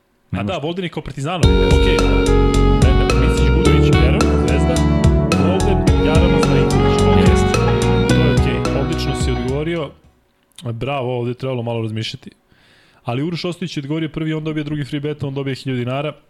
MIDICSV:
0, 0, Header, 1, 8, 480
1, 0, Start_track
1, 0, Key_signature, 6, "major"
1, 0, Tempo, 555556
1, 1235, Time_signature, 4, 2, 24, 8
1, 11046, End_track
2, 0, Start_track
2, 0, Title_t, "Alto saxophone"
2, 0, Program_c, 0, 65
2, 1247, Note_on_c, 0, 70, 108
2, 1968, Note_on_c, 0, 68, 91
2, 1981, Note_off_c, 0, 70, 0
2, 2446, Note_on_c, 0, 66, 81
2, 2459, Note_off_c, 0, 68, 0
2, 2679, Note_on_c, 0, 70, 95
2, 2692, Note_off_c, 0, 66, 0
2, 3157, Note_off_c, 0, 70, 0
2, 3165, Note_on_c, 0, 69, 97
2, 3270, Note_off_c, 0, 69, 0
2, 3404, Note_on_c, 0, 66, 85
2, 3510, Note_off_c, 0, 66, 0
2, 3645, Note_on_c, 0, 64, 81
2, 4805, Note_off_c, 0, 64, 0
2, 5087, Note_on_c, 0, 70, 101
2, 5766, Note_off_c, 0, 70, 0
2, 5807, Note_on_c, 0, 68, 89
2, 6284, Note_on_c, 0, 66, 83
2, 6297, Note_off_c, 0, 68, 0
2, 6519, Note_on_c, 0, 70, 97
2, 6532, Note_off_c, 0, 66, 0
2, 6997, Note_off_c, 0, 70, 0
2, 7000, Note_on_c, 0, 71, 112
2, 7221, Note_off_c, 0, 71, 0
2, 7240, Note_on_c, 0, 68, 87
2, 7461, Note_off_c, 0, 68, 0
2, 7480, Note_on_c, 0, 66, 81
2, 8643, Note_off_c, 0, 66, 0
2, 11046, End_track
3, 0, Start_track
3, 0, Title_t, "FM electric piano"
3, 0, Program_c, 1, 5
3, 1232, Note_on_c, 1, 61, 66
3, 1236, Note_on_c, 1, 66, 59
3, 1238, Note_on_c, 1, 68, 64
3, 1242, Note_on_c, 1, 70, 76
3, 1377, Control_c, 1, 64, 127
3, 1622, Note_off_c, 1, 61, 0
3, 1623, Note_off_c, 1, 66, 0
3, 1624, Note_off_c, 1, 68, 0
3, 1627, Note_off_c, 1, 70, 0
3, 1713, Note_on_c, 1, 61, 68
3, 1717, Note_on_c, 1, 66, 63
3, 1718, Note_on_c, 1, 68, 58
3, 1724, Note_on_c, 1, 69, 59
3, 1776, Note_off_c, 1, 69, 0
3, 1780, Note_on_c, 1, 70, 72
3, 2490, Note_off_c, 1, 61, 0
3, 2492, Note_off_c, 1, 66, 0
3, 2493, Note_off_c, 1, 68, 0
3, 2523, Note_off_c, 1, 70, 0
3, 3151, Note_on_c, 1, 62, 69
3, 3156, Note_on_c, 1, 64, 63
3, 3157, Note_on_c, 1, 50, 58
3, 3158, Note_on_c, 1, 66, 62
3, 3163, Note_on_c, 1, 68, 59
3, 3166, Control_c, 1, 64, 0
3, 3215, Note_off_c, 1, 68, 0
3, 3218, Note_on_c, 1, 69, 75
3, 3340, Control_c, 1, 64, 127
3, 3541, Note_off_c, 1, 62, 0
3, 3544, Note_off_c, 1, 64, 0
3, 3544, Note_off_c, 1, 66, 0
3, 3575, Note_off_c, 1, 69, 0
3, 3633, Note_on_c, 1, 62, 71
3, 3634, Note_on_c, 1, 64, 65
3, 3639, Note_on_c, 1, 66, 64
3, 3642, Note_on_c, 1, 69, 75
3, 3842, Note_off_c, 1, 50, 0
3, 4353, Note_on_c, 1, 76, 66
3, 4410, Note_off_c, 1, 62, 0
3, 4411, Note_off_c, 1, 64, 0
3, 4413, Note_off_c, 1, 66, 0
3, 4415, Note_off_c, 1, 69, 0
3, 4577, Note_off_c, 1, 76, 0
3, 4595, Note_on_c, 1, 78, 65
3, 4707, Note_off_c, 1, 78, 0
3, 4716, Note_on_c, 1, 81, 65
3, 4827, Note_off_c, 1, 81, 0
3, 4838, Note_on_c, 1, 80, 64
3, 5059, Note_off_c, 1, 80, 0
3, 5067, Note_on_c, 1, 61, 70
3, 5072, Note_on_c, 1, 66, 62
3, 5074, Note_on_c, 1, 68, 65
3, 5077, Note_on_c, 1, 70, 80
3, 5088, Control_c, 1, 64, 0
3, 5242, Control_c, 1, 64, 127
3, 5459, Note_off_c, 1, 61, 0
3, 5461, Note_off_c, 1, 66, 0
3, 5463, Note_off_c, 1, 68, 0
3, 5464, Note_off_c, 1, 70, 0
3, 5553, Note_on_c, 1, 61, 66
3, 5556, Note_on_c, 1, 66, 63
3, 5558, Note_on_c, 1, 68, 63
3, 5561, Note_on_c, 1, 70, 78
3, 6330, Note_off_c, 1, 61, 0
3, 6332, Note_off_c, 1, 66, 0
3, 6333, Note_off_c, 1, 68, 0
3, 6334, Note_off_c, 1, 70, 0
3, 6988, Note_on_c, 1, 59, 68
3, 6992, Note_on_c, 1, 63, 64
3, 6995, Note_on_c, 1, 47, 57
3, 6998, Note_on_c, 1, 66, 59
3, 7000, Note_on_c, 1, 71, 76
3, 7006, Control_c, 1, 64, 0
3, 7176, Control_c, 1, 64, 127
3, 7380, Note_off_c, 1, 59, 0
3, 7382, Note_off_c, 1, 63, 0
3, 7385, Note_off_c, 1, 66, 0
3, 7385, Note_off_c, 1, 71, 0
3, 7471, Note_on_c, 1, 59, 70
3, 7475, Note_on_c, 1, 63, 61
3, 7479, Note_on_c, 1, 66, 60
3, 7482, Note_on_c, 1, 71, 75
3, 7680, Note_off_c, 1, 47, 0
3, 8249, Note_off_c, 1, 59, 0
3, 8251, Note_off_c, 1, 63, 0
3, 8253, Note_off_c, 1, 66, 0
3, 8255, Note_off_c, 1, 71, 0
3, 8926, Control_c, 1, 64, 0
3, 11046, End_track
4, 0, Start_track
4, 0, Title_t, "Clean electric guitar"
4, 0, Program_c, 2, 27
4, 5070, Note_on_c, 2, 54, 84
4, 5075, Note_on_c, 2, 58, 82
4, 5077, Note_on_c, 2, 61, 80
4, 5081, Note_on_c, 2, 68, 78
4, 5180, Note_off_c, 2, 68, 0
4, 5185, Note_off_c, 2, 61, 0
4, 5190, Note_off_c, 2, 58, 0
4, 5244, Note_off_c, 2, 54, 0
4, 5310, Note_on_c, 2, 54, 62
4, 5314, Note_on_c, 2, 58, 61
4, 5318, Note_on_c, 2, 61, 60
4, 5321, Note_on_c, 2, 68, 64
4, 5420, Note_off_c, 2, 68, 0
4, 5423, Note_off_c, 2, 61, 0
4, 5428, Note_off_c, 2, 58, 0
4, 5430, Note_off_c, 2, 54, 0
4, 5430, Note_on_c, 2, 68, 65
4, 5433, Note_on_c, 2, 61, 61
4, 5438, Note_on_c, 2, 58, 60
4, 5440, Note_on_c, 2, 54, 48
4, 5537, Note_off_c, 2, 54, 0
4, 5540, Note_off_c, 2, 58, 0
4, 5546, Note_off_c, 2, 61, 0
4, 5546, Note_off_c, 2, 68, 0
4, 5548, Note_on_c, 2, 54, 78
4, 5551, Note_on_c, 2, 58, 73
4, 5556, Note_on_c, 2, 61, 76
4, 5556, Note_on_c, 2, 68, 82
4, 5664, Note_off_c, 2, 68, 0
4, 5666, Note_off_c, 2, 61, 0
4, 5671, Note_off_c, 2, 58, 0
4, 5722, Note_off_c, 2, 54, 0
4, 5915, Note_on_c, 2, 68, 58
4, 5919, Note_on_c, 2, 61, 56
4, 5922, Note_on_c, 2, 58, 51
4, 5927, Note_on_c, 2, 54, 50
4, 6026, Note_off_c, 2, 54, 0
4, 6029, Note_off_c, 2, 58, 0
4, 6032, Note_off_c, 2, 61, 0
4, 6033, Note_off_c, 2, 68, 0
4, 6153, Note_on_c, 2, 68, 78
4, 6157, Note_on_c, 2, 61, 68
4, 6161, Note_on_c, 2, 58, 68
4, 6164, Note_on_c, 2, 54, 58
4, 6261, Note_off_c, 2, 54, 0
4, 6266, Note_off_c, 2, 58, 0
4, 6269, Note_off_c, 2, 61, 0
4, 6272, Note_on_c, 2, 54, 63
4, 6273, Note_off_c, 2, 68, 0
4, 6276, Note_on_c, 2, 58, 65
4, 6280, Note_on_c, 2, 61, 68
4, 6283, Note_on_c, 2, 68, 65
4, 6383, Note_off_c, 2, 68, 0
4, 6387, Note_off_c, 2, 61, 0
4, 6390, Note_off_c, 2, 58, 0
4, 6407, Note_off_c, 2, 54, 0
4, 6629, Note_on_c, 2, 68, 66
4, 6634, Note_on_c, 2, 61, 57
4, 6637, Note_on_c, 2, 58, 58
4, 6641, Note_on_c, 2, 54, 50
4, 6738, Note_off_c, 2, 54, 0
4, 6743, Note_off_c, 2, 58, 0
4, 6746, Note_off_c, 2, 61, 0
4, 6749, Note_off_c, 2, 68, 0
4, 6749, Note_on_c, 2, 54, 75
4, 6753, Note_on_c, 2, 58, 80
4, 6756, Note_on_c, 2, 61, 74
4, 6759, Note_on_c, 2, 68, 82
4, 6861, Note_off_c, 2, 68, 0
4, 6868, Note_off_c, 2, 61, 0
4, 6871, Note_off_c, 2, 58, 0
4, 6923, Note_off_c, 2, 54, 0
4, 6989, Note_on_c, 2, 54, 69
4, 6993, Note_on_c, 2, 59, 74
4, 6996, Note_on_c, 2, 63, 72
4, 6999, Note_on_c, 2, 66, 77
4, 7103, Note_off_c, 2, 66, 0
4, 7105, Note_off_c, 2, 63, 0
4, 7109, Note_off_c, 2, 59, 0
4, 7163, Note_off_c, 2, 54, 0
4, 7232, Note_on_c, 2, 54, 63
4, 7237, Note_on_c, 2, 59, 65
4, 7240, Note_on_c, 2, 63, 61
4, 7244, Note_on_c, 2, 66, 64
4, 7342, Note_off_c, 2, 66, 0
4, 7347, Note_off_c, 2, 63, 0
4, 7351, Note_off_c, 2, 59, 0
4, 7353, Note_off_c, 2, 54, 0
4, 7353, Note_on_c, 2, 66, 64
4, 7357, Note_on_c, 2, 63, 55
4, 7361, Note_on_c, 2, 59, 51
4, 7363, Note_on_c, 2, 54, 49
4, 7467, Note_off_c, 2, 54, 0
4, 7472, Note_off_c, 2, 59, 0
4, 7474, Note_off_c, 2, 63, 0
4, 7477, Note_on_c, 2, 54, 77
4, 7479, Note_off_c, 2, 66, 0
4, 7482, Note_on_c, 2, 59, 79
4, 7484, Note_on_c, 2, 63, 84
4, 7489, Note_on_c, 2, 66, 83
4, 7585, Note_off_c, 2, 66, 0
4, 7591, Note_off_c, 2, 63, 0
4, 7592, Note_off_c, 2, 59, 0
4, 7647, Note_off_c, 2, 54, 0
4, 7836, Note_on_c, 2, 66, 61
4, 7840, Note_on_c, 2, 63, 54
4, 7845, Note_on_c, 2, 59, 47
4, 7846, Note_on_c, 2, 54, 48
4, 7946, Note_off_c, 2, 54, 0
4, 7950, Note_off_c, 2, 59, 0
4, 7952, Note_off_c, 2, 63, 0
4, 7955, Note_off_c, 2, 66, 0
4, 8079, Note_on_c, 2, 66, 73
4, 8082, Note_on_c, 2, 63, 72
4, 8087, Note_on_c, 2, 59, 69
4, 8090, Note_on_c, 2, 54, 59
4, 8184, Note_off_c, 2, 54, 0
4, 8190, Note_off_c, 2, 59, 0
4, 8192, Note_off_c, 2, 63, 0
4, 8195, Note_on_c, 2, 54, 64
4, 8196, Note_off_c, 2, 66, 0
4, 8200, Note_on_c, 2, 59, 61
4, 8202, Note_on_c, 2, 63, 69
4, 8206, Note_on_c, 2, 66, 70
4, 8303, Note_off_c, 2, 66, 0
4, 8308, Note_off_c, 2, 63, 0
4, 8311, Note_off_c, 2, 59, 0
4, 8329, Note_off_c, 2, 54, 0
4, 8673, Note_on_c, 2, 54, 72
4, 8678, Note_on_c, 2, 59, 78
4, 8681, Note_on_c, 2, 63, 86
4, 8685, Note_on_c, 2, 66, 80
4, 8783, Note_off_c, 2, 66, 0
4, 8787, Note_off_c, 2, 63, 0
4, 8790, Note_off_c, 2, 59, 0
4, 8845, Note_off_c, 2, 54, 0
4, 11046, End_track
5, 0, Start_track
5, 0, Title_t, "Analog synth pad"
5, 0, Program_c, 3, 89
5, 1239, Note_on_c, 3, 49, 75
5, 1239, Note_on_c, 3, 58, 65
5, 1241, Note_on_c, 3, 54, 68
5, 1241, Note_on_c, 3, 56, 67
5, 1241, Note_on_c, 3, 66, 80
5, 3138, Note_off_c, 3, 49, 0
5, 3138, Note_off_c, 3, 58, 0
5, 3139, Note_off_c, 3, 54, 0
5, 3139, Note_off_c, 3, 56, 0
5, 3160, Note_on_c, 3, 54, 69
5, 3161, Note_on_c, 3, 52, 70
5, 3161, Note_on_c, 3, 62, 69
5, 3163, Note_on_c, 3, 57, 65
5, 5059, Note_off_c, 3, 52, 0
5, 5059, Note_off_c, 3, 62, 0
5, 5060, Note_off_c, 3, 57, 0
5, 5075, Note_on_c, 3, 56, 71
5, 5075, Note_on_c, 3, 58, 70
5, 5080, Note_on_c, 3, 49, 73
5, 6963, Note_off_c, 3, 66, 0
5, 6976, Note_off_c, 3, 56, 0
5, 6976, Note_off_c, 3, 58, 0
5, 6978, Note_off_c, 3, 49, 0
5, 6991, Note_on_c, 3, 59, 69
5, 6993, Note_on_c, 3, 63, 83
5, 8883, Note_off_c, 3, 54, 0
5, 8894, Note_off_c, 3, 59, 0
5, 8895, Note_off_c, 3, 63, 0
5, 11046, End_track
6, 0, Start_track
6, 0, Title_t, "Analog synth bass"
6, 0, Program_c, 4, 38
6, 1239, Note_on_c, 4, 30, 95
6, 1410, Note_off_c, 4, 30, 0
6, 1477, Note_on_c, 4, 30, 93
6, 1649, Note_off_c, 4, 30, 0
6, 1716, Note_on_c, 4, 30, 101
6, 1888, Note_off_c, 4, 30, 0
6, 1960, Note_on_c, 4, 30, 96
6, 2131, Note_off_c, 4, 30, 0
6, 2196, Note_on_c, 4, 30, 109
6, 2368, Note_off_c, 4, 30, 0
6, 2435, Note_on_c, 4, 30, 105
6, 2608, Note_off_c, 4, 30, 0
6, 2679, Note_on_c, 4, 34, 97
6, 2850, Note_off_c, 4, 34, 0
6, 2917, Note_on_c, 4, 35, 89
6, 3089, Note_off_c, 4, 35, 0
6, 3156, Note_on_c, 4, 38, 97
6, 3328, Note_off_c, 4, 38, 0
6, 3394, Note_on_c, 4, 38, 109
6, 3567, Note_off_c, 4, 38, 0
6, 3633, Note_on_c, 4, 38, 97
6, 3807, Note_off_c, 4, 38, 0
6, 3873, Note_on_c, 4, 38, 100
6, 4046, Note_off_c, 4, 38, 0
6, 4111, Note_on_c, 4, 38, 107
6, 4285, Note_off_c, 4, 38, 0
6, 4356, Note_on_c, 4, 38, 92
6, 4529, Note_off_c, 4, 38, 0
6, 4593, Note_on_c, 4, 42, 96
6, 4767, Note_off_c, 4, 42, 0
6, 4836, Note_on_c, 4, 28, 89
6, 5008, Note_off_c, 4, 28, 0
6, 5078, Note_on_c, 4, 30, 96
6, 5249, Note_off_c, 4, 30, 0
6, 5315, Note_on_c, 4, 30, 100
6, 5488, Note_off_c, 4, 30, 0
6, 5559, Note_on_c, 4, 30, 96
6, 5730, Note_off_c, 4, 30, 0
6, 5798, Note_on_c, 4, 30, 98
6, 5970, Note_off_c, 4, 30, 0
6, 6037, Note_on_c, 4, 30, 108
6, 6209, Note_off_c, 4, 30, 0
6, 6275, Note_on_c, 4, 30, 107
6, 6448, Note_off_c, 4, 30, 0
6, 6519, Note_on_c, 4, 34, 98
6, 6690, Note_off_c, 4, 34, 0
6, 6756, Note_on_c, 4, 34, 83
6, 6928, Note_off_c, 4, 34, 0
6, 6995, Note_on_c, 4, 35, 104
6, 7167, Note_off_c, 4, 35, 0
6, 7235, Note_on_c, 4, 35, 97
6, 7407, Note_off_c, 4, 35, 0
6, 7478, Note_on_c, 4, 35, 93
6, 7650, Note_off_c, 4, 35, 0
6, 7715, Note_on_c, 4, 35, 89
6, 7888, Note_off_c, 4, 35, 0
6, 7953, Note_on_c, 4, 35, 101
6, 8127, Note_off_c, 4, 35, 0
6, 8194, Note_on_c, 4, 35, 94
6, 8433, Note_on_c, 4, 39, 99
6, 8446, Note_off_c, 4, 35, 0
6, 8607, Note_off_c, 4, 39, 0
6, 8675, Note_on_c, 4, 34, 82
6, 8847, Note_off_c, 4, 34, 0
6, 11046, End_track
7, 0, Start_track
7, 0, Title_t, "Muted clean electric guitar strokes"
7, 5191, Note_on_c, 9, 29, 44
7, 5277, Note_off_c, 9, 29, 0
7, 5674, Note_on_c, 9, 29, 50
7, 5760, Note_off_c, 9, 29, 0
7, 5795, Note_on_c, 9, 29, 37
7, 5881, Note_off_c, 9, 29, 0
7, 6037, Note_on_c, 9, 29, 43
7, 6123, Note_off_c, 9, 29, 0
7, 6393, Note_on_c, 9, 29, 52
7, 6480, Note_off_c, 9, 29, 0
7, 6511, Note_on_c, 9, 29, 44
7, 6598, Note_off_c, 9, 29, 0
7, 6871, Note_on_c, 9, 29, 48
7, 6958, Note_off_c, 9, 29, 0
7, 7114, Note_on_c, 9, 29, 44
7, 7200, Note_off_c, 9, 29, 0
7, 7596, Note_on_c, 9, 29, 47
7, 7682, Note_off_c, 9, 29, 0
7, 7716, Note_on_c, 9, 29, 36
7, 7802, Note_off_c, 9, 29, 0
7, 7956, Note_on_c, 9, 29, 41
7, 8043, Note_off_c, 9, 29, 0
7, 8313, Note_on_c, 9, 29, 46
7, 8400, Note_off_c, 9, 29, 0
7, 8554, Note_on_c, 9, 29, 47
7, 8641, Note_off_c, 9, 29, 0
7, 8793, Note_on_c, 9, 29, 44
7, 8879, Note_off_c, 9, 29, 0
7, 11046, End_track
8, 0, Start_track
8, 0, Title_t, "Drums"
8, 1236, Note_on_c, 9, 36, 100
8, 1236, Note_on_c, 9, 42, 88
8, 1323, Note_off_c, 9, 36, 0
8, 1323, Note_off_c, 9, 42, 0
8, 1475, Note_on_c, 9, 36, 87
8, 1475, Note_on_c, 9, 42, 58
8, 1561, Note_off_c, 9, 42, 0
8, 1562, Note_off_c, 9, 36, 0
8, 1716, Note_on_c, 9, 37, 92
8, 1717, Note_on_c, 9, 42, 82
8, 1803, Note_off_c, 9, 37, 0
8, 1804, Note_off_c, 9, 42, 0
8, 1955, Note_on_c, 9, 42, 69
8, 2042, Note_off_c, 9, 42, 0
8, 2196, Note_on_c, 9, 42, 81
8, 2282, Note_off_c, 9, 42, 0
8, 2435, Note_on_c, 9, 36, 79
8, 2435, Note_on_c, 9, 42, 73
8, 2521, Note_off_c, 9, 36, 0
8, 2522, Note_off_c, 9, 42, 0
8, 2675, Note_on_c, 9, 37, 93
8, 2676, Note_on_c, 9, 42, 94
8, 2762, Note_off_c, 9, 37, 0
8, 2762, Note_off_c, 9, 42, 0
8, 2915, Note_on_c, 9, 42, 67
8, 3002, Note_off_c, 9, 42, 0
8, 3156, Note_on_c, 9, 42, 87
8, 3242, Note_off_c, 9, 42, 0
8, 3394, Note_on_c, 9, 36, 92
8, 3394, Note_on_c, 9, 42, 61
8, 3480, Note_off_c, 9, 36, 0
8, 3480, Note_off_c, 9, 42, 0
8, 3634, Note_on_c, 9, 37, 96
8, 3635, Note_on_c, 9, 42, 84
8, 3721, Note_off_c, 9, 37, 0
8, 3722, Note_off_c, 9, 42, 0
8, 3873, Note_on_c, 9, 42, 67
8, 3959, Note_off_c, 9, 42, 0
8, 4116, Note_on_c, 9, 42, 84
8, 4202, Note_off_c, 9, 42, 0
8, 4354, Note_on_c, 9, 42, 68
8, 4355, Note_on_c, 9, 36, 77
8, 4441, Note_off_c, 9, 36, 0
8, 4441, Note_off_c, 9, 42, 0
8, 4595, Note_on_c, 9, 37, 91
8, 4595, Note_on_c, 9, 42, 93
8, 4681, Note_off_c, 9, 37, 0
8, 4682, Note_off_c, 9, 42, 0
8, 4840, Note_on_c, 9, 42, 72
8, 4926, Note_off_c, 9, 42, 0
8, 5076, Note_on_c, 9, 36, 102
8, 5077, Note_on_c, 9, 42, 88
8, 5162, Note_off_c, 9, 36, 0
8, 5164, Note_off_c, 9, 42, 0
8, 5314, Note_on_c, 9, 36, 83
8, 5314, Note_on_c, 9, 42, 61
8, 5400, Note_off_c, 9, 36, 0
8, 5400, Note_off_c, 9, 42, 0
8, 5556, Note_on_c, 9, 37, 96
8, 5557, Note_on_c, 9, 42, 87
8, 5642, Note_off_c, 9, 37, 0
8, 5643, Note_off_c, 9, 42, 0
8, 5793, Note_on_c, 9, 42, 71
8, 5879, Note_off_c, 9, 42, 0
8, 6035, Note_on_c, 9, 42, 85
8, 6122, Note_off_c, 9, 42, 0
8, 6274, Note_on_c, 9, 36, 80
8, 6275, Note_on_c, 9, 42, 72
8, 6360, Note_off_c, 9, 36, 0
8, 6361, Note_off_c, 9, 42, 0
8, 6515, Note_on_c, 9, 37, 93
8, 6516, Note_on_c, 9, 42, 97
8, 6601, Note_off_c, 9, 37, 0
8, 6602, Note_off_c, 9, 42, 0
8, 6755, Note_on_c, 9, 42, 69
8, 6841, Note_off_c, 9, 42, 0
8, 6994, Note_on_c, 9, 42, 88
8, 7080, Note_off_c, 9, 42, 0
8, 7233, Note_on_c, 9, 36, 85
8, 7235, Note_on_c, 9, 42, 66
8, 7319, Note_off_c, 9, 36, 0
8, 7322, Note_off_c, 9, 42, 0
8, 7475, Note_on_c, 9, 37, 94
8, 7476, Note_on_c, 9, 42, 85
8, 7561, Note_off_c, 9, 37, 0
8, 7562, Note_off_c, 9, 42, 0
8, 7712, Note_on_c, 9, 42, 70
8, 7798, Note_off_c, 9, 42, 0
8, 7951, Note_on_c, 9, 36, 81
8, 7954, Note_on_c, 9, 42, 85
8, 8037, Note_off_c, 9, 36, 0
8, 8041, Note_off_c, 9, 42, 0
8, 8193, Note_on_c, 9, 36, 76
8, 8194, Note_on_c, 9, 42, 71
8, 8279, Note_off_c, 9, 36, 0
8, 8281, Note_off_c, 9, 42, 0
8, 8434, Note_on_c, 9, 37, 97
8, 8435, Note_on_c, 9, 42, 93
8, 8520, Note_off_c, 9, 37, 0
8, 8521, Note_off_c, 9, 42, 0
8, 8673, Note_on_c, 9, 36, 90
8, 8674, Note_on_c, 9, 46, 70
8, 8759, Note_off_c, 9, 36, 0
8, 8760, Note_off_c, 9, 46, 0
8, 11046, End_track
0, 0, End_of_file